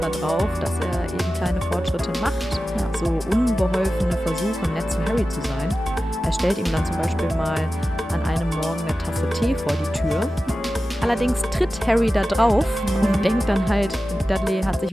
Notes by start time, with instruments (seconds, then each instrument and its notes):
Already playing: log drum bass B1, grand piano E3 G3 B3 D4 F#4, analog synth pad E3 G3 D4 F#4, soft synth lead B4
0.02 high agogo, shaker
0.13 log drum bass D2, open hi-hat, shaker
0.29 soft synth lead D5, shaker
0.39 log drum bass E2, grand piano E3 G3 B3 D4 F#4, kick, high agogo, shaker
0.55 shaker
0.66 log drum bass E2, shaker
0.82 cross-stick, high agogo, shaker
0.93 kick, low woodblock, shaker
1.08 shaker
1.19 log drum bass E2, soft synth lead E5, cross-stick, snare, high agogo, shaker
1.35 shaker
1.46 log drum bass D2, soft synth lead D5, kick, shaker
1.61 log drum bass E2, high agogo, shaker
1.72 soft synth lead C#5, cross-stick, shaker
1.88 log drum bass A1, kick, shaker
1.99 grand piano F3 G#3 A#3 C#4 G#4, soft synth lead C#5, kick, low woodblock, shaker
2.15 snare, high agogo, shaker
2.26 log drum bass A#1, cross-stick, open hi-hat, shaker
2.41 soft synth lead D5, snare, shaker
2.51 log drum bass A1, grand piano E3 G3 A3 C4 G4, analog synth pad A3 C4 E4 A4, kick, high agogo, shaker
2.67 shaker
2.78 log drum bass A1, shaker
2.94 cross-stick, high agogo, shaker
3.05 kick, low woodblock, shaker
3.21 shaker
3.32 log drum bass A1, soft synth lead E5, cross-stick, high agogo, shaker
3.47 shaker
3.58 soft synth lead D5, kick, shaker
3.74 cross-stick, high agogo, shaker
3.85 log drum bass A1, soft synth lead C5, shaker
4.00 kick, shaker
4.11 log drum bass G1, soft synth lead C5, kick, low woodblock, shaker
4.27 high agogo, shaker
4.38 log drum bass A1, open hi-hat, shaker
4.53 soft synth lead D5, shaker
4.64 log drum bass A1, grand piano E3 G3 A3 C4 F#4, kick, high agogo, shaker
4.80 shaker
4.91 log drum bass A1, shaker
5.07 cross-stick, high agogo, shaker
5.17 kick, low woodblock, shaker
5.33 shaker
5.44 log drum bass A1, soft synth lead E5, cross-stick, snare, high agogo, shaker
5.60 shaker
5.71 soft synth lead G5, kick, shaker
5.86 log drum bass G1, high agogo, shaker
5.97 log drum bass A1, soft synth lead A5, cross-stick, shaker
6.13 shaker
6.24 log drum bass G1, kick, low woodblock, shaker
6.39 log drum bass A1, snare, high agogo, shaker
6.50 cross-stick, open hi-hat, shaker
6.65 log drum bass G1, snare, shaker
6.76 log drum bass E2, grand piano E3 G3 B3 D4 F4, analog synth pad D4 D5, soft synth lead G5, kick, high agogo, shaker
6.85 grand piano F#3
6.92 shaker
7.03 log drum bass E2, shaker
7.19 soft synth lead D5, cross-stick, high agogo, shaker
7.30 soft synth lead E5, kick, low woodblock, shaker
7.46 shaker
7.57 log drum bass E2, soft synth lead G5, cross-stick, high agogo, shaker
7.72 shaker
7.83 kick, shaker
7.99 cross-stick, high agogo, shaker
8.10 log drum bass D2, shaker
8.25 kick, shaker
8.36 log drum bass B1, kick, low woodblock, shaker
8.52 high agogo, shaker
8.63 log drum bass D2, open hi-hat, shaker
8.78 shaker
8.89 log drum bass E2, grand piano E3 G3 B3 D4 E4, analog synth pad G4, kick, high agogo, shaker
9.05 shaker
9.16 log drum bass E2, soft synth lead B4, shaker
9.31 cross-stick, high agogo, shaker
9.42 kick, low woodblock, shaker
9.58 shaker
9.69 log drum bass E2, grand piano E3 G3 B3 D4 E4, soft synth lead D5, cross-stick, snare, high agogo, shaker
9.84 shaker
9.95 log drum bass D2, soft synth lead E5, kick, shaker
10.11 log drum bass E2, high agogo, shaker
10.22 cross-stick, shaker
10.37 log drum bass A1, soft synth lead E5, kick, shaker
10.48 grand piano F3 G#3 A#3 C#4 G#4, soft synth lead C#5, kick, low woodblock, shaker
10.64 snare, high agogo, shaker
10.75 log drum bass A#1, cross-stick, open hi-hat, shaker
10.90 soft synth lead D5, snare, shaker
11.01 log drum bass A1, grand piano E3 G3 A3 C4 G4, analog synth pad A3 E4 G4 C5, kick, high agogo, shaker
11.17 shaker
11.28 log drum bass A1, shaker
11.44 cross-stick, high agogo, shaker
11.55 kick, low woodblock, shaker
11.70 shaker
11.81 log drum bass A1, soft synth lead E5, cross-stick, high agogo, shaker
11.97 shaker
12.08 soft synth lead D5, kick, shaker
12.23 cross-stick, high agogo, shaker
12.35 log drum bass A1, soft synth lead C5, shaker
12.50 kick, shaker
12.61 log drum bass G1, soft synth lead C5, kick, low woodblock, shaker
12.76 high agogo, shaker
12.88 log drum bass A1, open hi-hat, shaker
13.03 soft synth lead D5, shaker
13.13 log drum bass A1, grand piano E3 G3 A3 C4 G4, kick, high agogo, shaker
13.29 shaker
13.41 log drum bass A1, soft synth lead E5, shaker
13.56 cross-stick, high agogo, shaker
13.67 kick, low woodblock, shaker
13.83 shaker
13.94 log drum bass A1, soft synth lead D5, cross-stick, snare, high agogo, shaker
14.09 shaker
14.20 log drum bass G1, soft synth lead E5, kick, shaker
14.35 log drum bass A1, high agogo, shaker
14.47 cross-stick, shaker
14.62 log drum bass G1, shaker
14.73 log drum bass A1, soft synth lead C5, kick, low woodblock, shaker